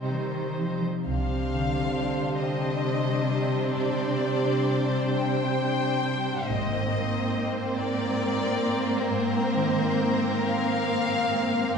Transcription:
Already playing: C3 G3 C4 D#4 C5 F5 G5
0.14 D#3
0.60 F3 G4
1.07 C2 C3 G3 C4 D4 C5 F5
1.54 D3
1.98 C5
2.42 D#5 G5
2.87 D6
3.31 G4
3.76 C3 D5
4.22 D4
4.68 C5
5.15 G5
5.60 D5
6.04 G4
6.48 G#1 G#2 A#3 C4 D#5
6.92 A#3
7.36 C5
7.58 C5
7.78 A#4 D5 A#5
8.23 A#4
8.66 A#3
9.09 G#2 C5
9.55 D#3
10.01 C5
10.47 F5 A#5
10.91 A#4
11.34 A#3

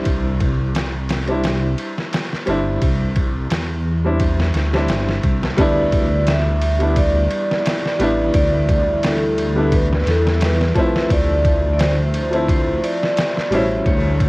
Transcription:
Already playing: G3 C4 D4 E4
0.05 C2, kick, ride
0.40 kick, ride
0.75 snare, ride
1.09 snare, ride
1.28 G3 C4 D4 E4, ride
1.44 snare, ride
1.78 ride
1.98 snare
2.13 snare, ride
2.33 snare
2.46 G1 G3 C4 D4 E4, ride
2.82 C2, kick, ride
3.16 kick, ride
3.50 E2, snare, ride
4.04 G3 C4 D4 E4
4.20 kick, ride
4.40 snare
4.54 D2, snare, ride
4.73 G3 C4 D4, snare
4.77 E4
4.88 G1, snare, ride
5.09 snare
5.23 C2, kick, ride
5.43 snare
5.57 D2 G3 B3 D4 E4 D5 E5, kick, ride
5.61 E4
5.92 kick, ride
6.27 E5, snare, ride
6.61 ride
6.79 G3 B3 D4, ride
6.83 E4
6.96 D5, kick, ride
7.31 ride
7.51 snare
7.66 snare, ride
7.86 snare
7.99 A1 G3 B3 D4, ride
8.03 E4
8.34 D2 D5, kick, ride
8.69 kick, ride
9.03 D2 A4, snare, ride
9.38 ride
9.55 G3 B3 D4 E4
9.72 B4, kick, ride
9.93 snare
10.06 E2 A4, snare, ride
10.27 snare
10.41 B4, snare, ride
10.61 snare
10.75 F3 A3 C4, kick, ride
10.79 E4
10.96 snare
11.10 D2 F3 C5 D5, kick, ride
11.45 kick, ride
11.73 D5
11.79 C5, snare, ride
12.14 ride
12.31 F3 A3 C4, ride
12.35 E4
12.48 C5, kick, ride
12.83 D5, ride
13.03 snare
13.17 snare, ride
13.37 snare
13.51 A1 B2 G3 C#4 C5, ride
13.55 E4
13.86 D2 B3 G4 C#5, kick, ride
14.20 kick, ride

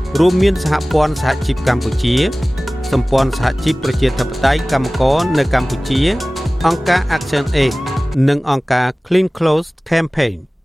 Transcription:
Already playing: D2 D3 F#3 A3 C#4 F#4
0.05 C#5, shekere
0.15 F#4, open hi-hat
0.29 D2, shekere
0.39 kick, low conga, shekere
0.55 A4, high conga, shekere
0.66 D2 F#4, open hi-hat, high conga
0.81 shekere
0.90 A1, kick, cross-stick, high conga, shekere
1.06 low conga, shekere
1.16 D2 A5, mid tom, open hi-hat
1.31 A4, cross-stick, shekere
1.41 F#4, kick, shekere
1.57 D2 C#4, high conga, shekere
1.67 open hi-hat, low conga
1.81 A4, shekere
1.92 B1 F#3 B3 F#4, kick, mid tom, shekere
2.07 C#5, shekere
2.17 F#4, open hi-hat
2.32 B1, shekere
2.42 kick, low conga, shekere
2.58 A4, high conga, shekere
2.67 B1 F#4, cross-stick, open hi-hat, high conga
2.83 F#5, shekere
2.92 F#1 F#5, kick, cross-stick, shekere
3.07 shekere
3.18 F#1, mid tom, open hi-hat, high conga, low conga
3.33 C#4, cross-stick, shekere
3.43 F#4, kick, cross-stick, shekere
3.58 B1 E4, high conga, shekere
3.68 open hi-hat, low conga
3.83 F#4, mid tom, shekere
3.93 F#1 C#3 E3 A3 E4 F#4, kick, mid tom, darbuka dum, shekere
4.08 C#5, darbuka tek, shekere
4.19 F#4, open hi-hat
4.34 F#1, darbuka tek, shekere
4.44 kick, low conga, shekere
4.59 A4, high conga, darbuka tek, shekere
4.69 F#1 F#4, open hi-hat, high conga
4.84 darbuka tek, shekere
4.94 C#2, kick, cross-stick, darbuka ka, high conga, shekere
5.09 darbuka tek, low conga, shekere
5.19 F#1 A5, mid tom, open hi-hat
5.35 A4, cross-stick, darbuka tek, shekere
5.44 F#4, kick, shekere
5.59 F#1 C#4, darbuka tek, high conga, shekere
5.69 open hi-hat, low conga
5.85 A4, darbuka tek, shekere
5.95 C#2 G#3 B3 F#4, kick, mid tom, darbuka dum, shekere
6.10 C#5, darbuka tek, shekere
6.20 F#4 C#6, open hi-hat
6.35 C#2 C#6, darbuka tek, shekere
6.45 kick, low conga, shekere
6.60 G#4, high conga, darbuka tek, shekere
6.71 C#2 F#4, open hi-hat, high conga
6.86 darbuka tek, shekere
6.96 G#1, kick, cross-stick, shekere
7.11 darbuka ka, darbuka tek, shekere
7.21 C#2, mid tom, open hi-hat
7.36 G#4, cross-stick, darbuka tek, shekere
7.46 F#4, kick, shekere
7.61 C#2 C#4, darbuka tek, high conga, shekere
7.71 C#6, open hi-hat, low conga
7.86 G#4, mid tom, darbuka ka, darbuka tek, shekere
7.96 D2 D3 F#3 A3 C#4 F#4, kick, mid tom, darbuka dum, shekere
8.11 darbuka tek

